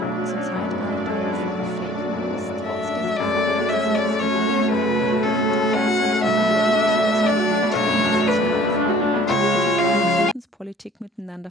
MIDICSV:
0, 0, Header, 1, 6, 480
1, 0, Start_track
1, 0, Key_signature, 3, "minor"
1, 0, Tempo, 524017
1, 33, Time_signature, 3, 2, 24, 8
1, 3395, Tempo, 506329
1, 9659, End_track
2, 0, Start_track
2, 0, Title_t, "Violin"
2, 0, Program_c, 0, 40
2, 2415, Note_on_c, 0, 76, 82
2, 2901, Note_on_c, 0, 74, 109
2, 2915, Note_off_c, 0, 76, 0
2, 3374, Note_on_c, 0, 76, 102
2, 3388, Note_off_c, 0, 74, 0
2, 3623, Note_on_c, 0, 74, 105
2, 3637, Note_off_c, 0, 76, 0
2, 3853, Note_on_c, 0, 73, 107
2, 3867, Note_off_c, 0, 74, 0
2, 4337, Note_off_c, 0, 73, 0
2, 4342, Note_on_c, 0, 71, 110
2, 4837, Note_on_c, 0, 69, 99
2, 4851, Note_off_c, 0, 71, 0
2, 5313, Note_on_c, 0, 78, 118
2, 5328, Note_off_c, 0, 69, 0
2, 5786, Note_off_c, 0, 78, 0
2, 5791, Note_on_c, 0, 76, 127
2, 6763, Note_on_c, 0, 74, 122
2, 6777, Note_off_c, 0, 76, 0
2, 7216, Note_off_c, 0, 74, 0
2, 7221, Note_on_c, 0, 73, 127
2, 7724, Note_on_c, 0, 71, 113
2, 7738, Note_off_c, 0, 73, 0
2, 8199, Note_off_c, 0, 71, 0
2, 8673, Note_on_c, 0, 73, 127
2, 9157, Note_on_c, 0, 77, 127
2, 9171, Note_off_c, 0, 73, 0
2, 9648, Note_off_c, 0, 77, 0
2, 9659, End_track
3, 0, Start_track
3, 0, Title_t, "String section"
3, 0, Program_c, 1, 48
3, 0, Note_on_c, 1, 54, 36
3, 31, Note_on_c, 1, 74, 48
3, 39, Note_on_c, 1, 66, 54
3, 2886, Note_off_c, 1, 54, 0
3, 2913, Note_off_c, 1, 66, 0
3, 2922, Note_off_c, 1, 74, 0
3, 2924, Note_on_c, 1, 66, 67
3, 2927, Note_on_c, 1, 57, 69
3, 2933, Note_on_c, 1, 69, 62
3, 5764, Note_off_c, 1, 69, 0
3, 5797, Note_on_c, 1, 62, 74
3, 8638, Note_off_c, 1, 66, 0
3, 8639, Note_off_c, 1, 57, 0
3, 8675, Note_off_c, 1, 62, 0
3, 8677, Note_on_c, 1, 56, 79
3, 8677, Note_on_c, 1, 65, 87
3, 8681, Note_on_c, 1, 73, 85
3, 9659, Note_off_c, 1, 56, 0
3, 9659, Note_off_c, 1, 65, 0
3, 9659, Note_off_c, 1, 73, 0
3, 9659, End_track
4, 0, Start_track
4, 0, Title_t, "Viola"
4, 0, Program_c, 2, 41
4, 29, Note_on_c, 2, 62, 52
4, 260, Note_on_c, 2, 61, 54
4, 274, Note_off_c, 2, 62, 0
4, 509, Note_on_c, 2, 59, 48
4, 523, Note_off_c, 2, 61, 0
4, 744, Note_on_c, 2, 62, 52
4, 757, Note_off_c, 2, 59, 0
4, 988, Note_on_c, 2, 61, 51
4, 1002, Note_off_c, 2, 62, 0
4, 1214, Note_on_c, 2, 59, 50
4, 1227, Note_off_c, 2, 61, 0
4, 1449, Note_off_c, 2, 59, 0
4, 1454, Note_on_c, 2, 57, 46
4, 2710, Note_off_c, 2, 57, 0
4, 2926, Note_on_c, 2, 56, 63
4, 3060, Note_on_c, 2, 57, 56
4, 3074, Note_off_c, 2, 56, 0
4, 3176, Note_on_c, 2, 61, 65
4, 3190, Note_off_c, 2, 57, 0
4, 3291, Note_on_c, 2, 66, 62
4, 3304, Note_off_c, 2, 61, 0
4, 3407, Note_on_c, 2, 61, 61
4, 3421, Note_off_c, 2, 66, 0
4, 3531, Note_on_c, 2, 57, 60
4, 3545, Note_off_c, 2, 61, 0
4, 3646, Note_on_c, 2, 56, 56
4, 3660, Note_off_c, 2, 57, 0
4, 3763, Note_on_c, 2, 57, 60
4, 3777, Note_off_c, 2, 56, 0
4, 3887, Note_on_c, 2, 61, 70
4, 3902, Note_off_c, 2, 57, 0
4, 4005, Note_on_c, 2, 66, 69
4, 4019, Note_off_c, 2, 61, 0
4, 4136, Note_on_c, 2, 61, 71
4, 4150, Note_off_c, 2, 66, 0
4, 4254, Note_on_c, 2, 57, 66
4, 4269, Note_off_c, 2, 61, 0
4, 4366, Note_off_c, 2, 57, 0
4, 4371, Note_on_c, 2, 56, 73
4, 4489, Note_on_c, 2, 57, 62
4, 4503, Note_off_c, 2, 56, 0
4, 4610, Note_on_c, 2, 61, 72
4, 4624, Note_off_c, 2, 57, 0
4, 4733, Note_on_c, 2, 66, 65
4, 4747, Note_off_c, 2, 61, 0
4, 4851, Note_on_c, 2, 61, 70
4, 4865, Note_off_c, 2, 66, 0
4, 4957, Note_on_c, 2, 57, 70
4, 4971, Note_off_c, 2, 61, 0
4, 5079, Note_on_c, 2, 56, 72
4, 5093, Note_off_c, 2, 57, 0
4, 5199, Note_on_c, 2, 57, 70
4, 5213, Note_off_c, 2, 56, 0
4, 5324, Note_on_c, 2, 61, 77
4, 5339, Note_off_c, 2, 57, 0
4, 5449, Note_on_c, 2, 66, 71
4, 5463, Note_off_c, 2, 61, 0
4, 5568, Note_on_c, 2, 61, 79
4, 5582, Note_off_c, 2, 66, 0
4, 5692, Note_on_c, 2, 57, 69
4, 5706, Note_off_c, 2, 61, 0
4, 5791, Note_off_c, 2, 57, 0
4, 5797, Note_on_c, 2, 57, 78
4, 5930, Note_on_c, 2, 59, 70
4, 5945, Note_off_c, 2, 57, 0
4, 6045, Note_on_c, 2, 62, 79
4, 6060, Note_off_c, 2, 59, 0
4, 6170, Note_on_c, 2, 66, 72
4, 6185, Note_off_c, 2, 62, 0
4, 6284, Note_on_c, 2, 62, 85
4, 6299, Note_off_c, 2, 66, 0
4, 6399, Note_on_c, 2, 59, 78
4, 6413, Note_off_c, 2, 62, 0
4, 6518, Note_on_c, 2, 57, 71
4, 6532, Note_off_c, 2, 59, 0
4, 6635, Note_on_c, 2, 59, 78
4, 6649, Note_off_c, 2, 57, 0
4, 6767, Note_on_c, 2, 62, 85
4, 6781, Note_off_c, 2, 59, 0
4, 6877, Note_on_c, 2, 66, 82
4, 6891, Note_off_c, 2, 62, 0
4, 7002, Note_on_c, 2, 62, 88
4, 7016, Note_off_c, 2, 66, 0
4, 7114, Note_on_c, 2, 59, 80
4, 7128, Note_off_c, 2, 62, 0
4, 7234, Note_off_c, 2, 59, 0
4, 7244, Note_on_c, 2, 57, 78
4, 7363, Note_on_c, 2, 59, 78
4, 7377, Note_off_c, 2, 57, 0
4, 7486, Note_on_c, 2, 62, 93
4, 7500, Note_off_c, 2, 59, 0
4, 7599, Note_on_c, 2, 66, 77
4, 7613, Note_off_c, 2, 62, 0
4, 7716, Note_on_c, 2, 62, 84
4, 7731, Note_off_c, 2, 66, 0
4, 7836, Note_on_c, 2, 59, 79
4, 7850, Note_off_c, 2, 62, 0
4, 7955, Note_on_c, 2, 57, 82
4, 7969, Note_off_c, 2, 59, 0
4, 8056, Note_on_c, 2, 59, 78
4, 8070, Note_off_c, 2, 57, 0
4, 8179, Note_on_c, 2, 62, 95
4, 8193, Note_off_c, 2, 59, 0
4, 8298, Note_on_c, 2, 66, 82
4, 8312, Note_off_c, 2, 62, 0
4, 8415, Note_on_c, 2, 62, 85
4, 8430, Note_off_c, 2, 66, 0
4, 8542, Note_on_c, 2, 59, 83
4, 8557, Note_off_c, 2, 62, 0
4, 8669, Note_off_c, 2, 59, 0
4, 8679, Note_on_c, 2, 65, 85
4, 9653, Note_off_c, 2, 65, 0
4, 9659, End_track
5, 0, Start_track
5, 0, Title_t, "Upright piano"
5, 0, Program_c, 3, 0
5, 0, Control_c, 3, 64, 127
5, 17, Note_on_c, 3, 35, 50
5, 52, Control_c, 3, 64, 0
5, 163, Note_on_c, 3, 54, 43
5, 184, Control_c, 3, 64, 127
5, 333, Note_on_c, 3, 62, 40
5, 422, Note_off_c, 3, 54, 0
5, 507, Note_on_c, 3, 42, 43
5, 587, Note_off_c, 3, 62, 0
5, 649, Note_on_c, 3, 44, 33
5, 755, Note_off_c, 3, 42, 0
5, 811, Note_off_c, 3, 44, 0
5, 817, Note_on_c, 3, 42, 37
5, 978, Note_on_c, 3, 69, 50
5, 1071, Note_off_c, 3, 42, 0
5, 1135, Note_on_c, 3, 62, 37
5, 1232, Note_off_c, 3, 69, 0
5, 1298, Note_on_c, 3, 54, 37
5, 1392, Note_off_c, 3, 62, 0
5, 1410, Note_off_c, 3, 35, 0
5, 1459, Note_on_c, 3, 35, 38
5, 1474, Control_c, 3, 64, 0
5, 1555, Note_off_c, 3, 54, 0
5, 1622, Note_on_c, 3, 42, 31
5, 1648, Control_c, 3, 64, 127
5, 1784, Note_on_c, 3, 62, 33
5, 1883, Note_off_c, 3, 42, 0
5, 1951, Note_on_c, 3, 42, 35
5, 2047, Note_off_c, 3, 62, 0
5, 2111, Note_on_c, 3, 44, 27
5, 2213, Note_off_c, 3, 42, 0
5, 2272, Note_on_c, 3, 42, 31
5, 2276, Note_off_c, 3, 44, 0
5, 2437, Note_on_c, 3, 69, 38
5, 2534, Note_off_c, 3, 42, 0
5, 2605, Note_on_c, 3, 62, 32
5, 2698, Note_off_c, 3, 69, 0
5, 2782, Note_on_c, 3, 54, 37
5, 2861, Note_off_c, 3, 62, 0
5, 2888, Note_off_c, 3, 35, 0
5, 2928, Note_on_c, 3, 42, 77
5, 2932, Note_off_c, 3, 54, 0
5, 2941, Control_c, 3, 64, 0
5, 3063, Note_on_c, 3, 57, 64
5, 3066, Control_c, 3, 64, 127
5, 3175, Note_on_c, 3, 56, 47
5, 3240, Note_off_c, 3, 57, 0
5, 3280, Note_on_c, 3, 57, 57
5, 3285, Note_off_c, 3, 56, 0
5, 3400, Note_on_c, 3, 61, 61
5, 3469, Note_off_c, 3, 57, 0
5, 3522, Note_on_c, 3, 57, 52
5, 3592, Note_off_c, 3, 61, 0
5, 3639, Note_on_c, 3, 61, 53
5, 3713, Note_off_c, 3, 57, 0
5, 3759, Note_on_c, 3, 57, 50
5, 3830, Note_off_c, 3, 61, 0
5, 3881, Note_on_c, 3, 61, 70
5, 3950, Note_off_c, 3, 57, 0
5, 3997, Note_on_c, 3, 66, 55
5, 4071, Note_off_c, 3, 61, 0
5, 4119, Note_on_c, 3, 61, 67
5, 4190, Note_off_c, 3, 66, 0
5, 4236, Note_on_c, 3, 57, 59
5, 4311, Note_off_c, 3, 61, 0
5, 4323, Note_off_c, 3, 42, 0
5, 4354, Note_on_c, 3, 42, 67
5, 4378, Control_c, 3, 64, 0
5, 4429, Note_off_c, 3, 57, 0
5, 4484, Note_on_c, 3, 49, 61
5, 4553, Control_c, 3, 64, 127
5, 4620, Note_on_c, 3, 47, 51
5, 4673, Note_off_c, 3, 49, 0
5, 4729, Note_off_c, 3, 47, 0
5, 4732, Note_on_c, 3, 57, 60
5, 4849, Note_on_c, 3, 61, 64
5, 4917, Note_off_c, 3, 57, 0
5, 4972, Note_on_c, 3, 57, 55
5, 5035, Note_off_c, 3, 61, 0
5, 5094, Note_on_c, 3, 61, 65
5, 5156, Note_off_c, 3, 57, 0
5, 5207, Note_on_c, 3, 57, 62
5, 5277, Note_off_c, 3, 61, 0
5, 5333, Note_on_c, 3, 61, 64
5, 5394, Note_off_c, 3, 57, 0
5, 5442, Note_on_c, 3, 66, 63
5, 5517, Note_off_c, 3, 61, 0
5, 5569, Note_on_c, 3, 61, 72
5, 5631, Note_off_c, 3, 66, 0
5, 5686, Note_on_c, 3, 57, 59
5, 5755, Note_off_c, 3, 61, 0
5, 5757, Note_off_c, 3, 42, 0
5, 5802, Note_off_c, 3, 57, 0
5, 5809, Note_on_c, 3, 35, 69
5, 5816, Control_c, 3, 64, 0
5, 5920, Note_on_c, 3, 57, 66
5, 5972, Control_c, 3, 64, 127
5, 6041, Note_on_c, 3, 56, 54
5, 6111, Note_off_c, 3, 57, 0
5, 6158, Note_on_c, 3, 57, 67
5, 6159, Note_off_c, 3, 56, 0
5, 6277, Note_on_c, 3, 62, 68
5, 6351, Note_off_c, 3, 57, 0
5, 6388, Note_on_c, 3, 57, 69
5, 6470, Note_off_c, 3, 62, 0
5, 6510, Note_on_c, 3, 62, 66
5, 6586, Note_off_c, 3, 57, 0
5, 6628, Note_on_c, 3, 57, 64
5, 6707, Note_off_c, 3, 62, 0
5, 6735, Note_on_c, 3, 62, 76
5, 6825, Note_off_c, 3, 57, 0
5, 6861, Note_on_c, 3, 66, 72
5, 6938, Note_off_c, 3, 62, 0
5, 6986, Note_on_c, 3, 62, 72
5, 7060, Note_off_c, 3, 66, 0
5, 7109, Note_on_c, 3, 57, 61
5, 7182, Note_off_c, 3, 62, 0
5, 7201, Note_off_c, 3, 35, 0
5, 7215, Note_on_c, 3, 35, 85
5, 7252, Control_c, 3, 64, 0
5, 7303, Note_off_c, 3, 57, 0
5, 7328, Note_on_c, 3, 42, 72
5, 7400, Control_c, 3, 64, 127
5, 7456, Note_on_c, 3, 40, 61
5, 7533, Note_off_c, 3, 42, 0
5, 7574, Note_on_c, 3, 57, 72
5, 7585, Note_off_c, 3, 40, 0
5, 7709, Note_on_c, 3, 62, 72
5, 7776, Note_off_c, 3, 57, 0
5, 7826, Note_on_c, 3, 57, 68
5, 7904, Note_off_c, 3, 62, 0
5, 7952, Note_on_c, 3, 62, 76
5, 8022, Note_off_c, 3, 57, 0
5, 8082, Note_on_c, 3, 57, 70
5, 8145, Note_off_c, 3, 62, 0
5, 8199, Note_on_c, 3, 62, 85
5, 8270, Note_off_c, 3, 57, 0
5, 8312, Note_on_c, 3, 66, 79
5, 8389, Note_off_c, 3, 62, 0
5, 8432, Note_on_c, 3, 62, 79
5, 8505, Note_off_c, 3, 66, 0
5, 8561, Note_on_c, 3, 57, 66
5, 8625, Note_off_c, 3, 62, 0
5, 8627, Note_off_c, 3, 35, 0
5, 8678, Note_off_c, 3, 57, 0
5, 8685, Note_on_c, 3, 37, 85
5, 8694, Control_c, 3, 64, 0
5, 8797, Note_on_c, 3, 56, 72
5, 8864, Control_c, 3, 64, 127
5, 8930, Note_on_c, 3, 54, 59
5, 8989, Note_off_c, 3, 56, 0
5, 9042, Note_on_c, 3, 56, 69
5, 9043, Note_off_c, 3, 54, 0
5, 9166, Note_on_c, 3, 61, 73
5, 9231, Note_off_c, 3, 56, 0
5, 9293, Note_on_c, 3, 56, 68
5, 9352, Note_off_c, 3, 61, 0
5, 9415, Note_on_c, 3, 61, 67
5, 9474, Note_off_c, 3, 56, 0
5, 9530, Note_on_c, 3, 56, 71
5, 9595, Note_off_c, 3, 61, 0
5, 9659, Note_off_c, 3, 37, 0
5, 9659, Note_off_c, 3, 56, 0
5, 9659, End_track
6, 0, Start_track
6, 0, Title_t, "Cello"
6, 0, Program_c, 4, 42
6, 32, Note_on_c, 4, 57, 46
6, 487, Note_off_c, 4, 57, 0
6, 497, Note_on_c, 4, 57, 55
6, 964, Note_on_c, 4, 56, 55
6, 978, Note_off_c, 4, 57, 0
6, 1451, Note_off_c, 4, 56, 0
6, 1459, Note_on_c, 4, 54, 41
6, 2713, Note_off_c, 4, 54, 0
6, 2915, Note_on_c, 4, 57, 78
6, 5755, Note_off_c, 4, 57, 0
6, 5796, Note_on_c, 4, 57, 84
6, 8637, Note_off_c, 4, 57, 0
6, 8677, Note_on_c, 4, 56, 89
6, 9124, Note_off_c, 4, 56, 0
6, 9164, Note_on_c, 4, 56, 87
6, 9390, Note_on_c, 4, 53, 94
6, 9405, Note_off_c, 4, 56, 0
6, 9631, Note_off_c, 4, 53, 0
6, 9659, End_track
0, 0, End_of_file